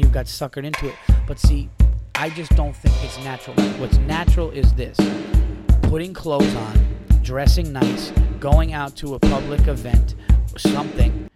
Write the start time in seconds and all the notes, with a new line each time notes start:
0.03 kick, shaker
0.37 shaker
0.73 finger snap, shaker
1.09 kick, shaker
1.44 kick, shaker
1.79 kick, shaker
2.15 finger snap, shaker
2.51 kick, shaker
2.86 kick, crash
3.21 shaker
3.40 shaker
3.58 snare, shaker
3.93 kick, shaker
4.10 snare
4.28 kick, shaker
4.63 kick, shaker
4.99 snare, shaker
5.34 kick, shaker
5.69 kick, shaker
6.04 shaker
6.23 shaker
6.40 snare, shaker
6.75 kick, shaker
7.10 kick, shaker
7.46 kick, shaker
7.65 shaker
7.82 snare, shaker
8.16 kick, shaker
8.52 kick, shaker
8.87 shaker
9.06 shaker
9.22 snare, shaker
9.58 kick, shaker
9.77 shaker
9.94 kick, shaker
10.29 kick, shaker
10.48 shaker
10.65 snare, shaker
11.00 kick, shaker